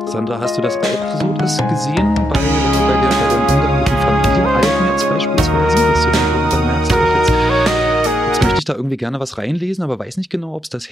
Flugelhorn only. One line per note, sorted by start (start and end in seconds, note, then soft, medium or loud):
2.37 3.83 G#4 medium
3.89 4.47 G#4 medium
4.45 4.66 C5 medium
4.65 5.20 C#5 medium
5.40 6.60 A#4 medium
6.92 7.51 A#4 loud
7.49 7.69 C#5 loud
7.68 8.08 D#5 medium
8.07 8.43 G#4 medium
8.43 8.59 A#4 loud